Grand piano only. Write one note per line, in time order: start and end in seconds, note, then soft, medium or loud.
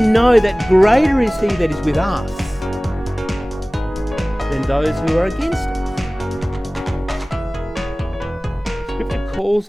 0.00 0.39 F#5 loud
0.37 0.60 G#5 loud
0.59 0.83 F#5 loud
0.81 1.05 E5 medium
1.04 1.28 G#5 loud
1.26 1.48 E5 loud
1.49 1.95 D#5 loud
1.93 3.47 C#5 medium
4.12 4.18 C#5 medium
4.17 4.41 B4 medium
4.40 4.86 D#5 loud
4.84 5.08 E5 medium
5.07 5.42 D#5 loud
5.41 5.52 E5 loud
5.52 6.16 F#5 loud
7.08 7.14 D#5 loud
7.31 7.73 E5 loud
7.75 8.12 C#5 loud
8.13 8.21 C#5 medium
8.20 8.67 B4 medium
8.65 9.12 A#4 medium
9.10 9.39 C#5 medium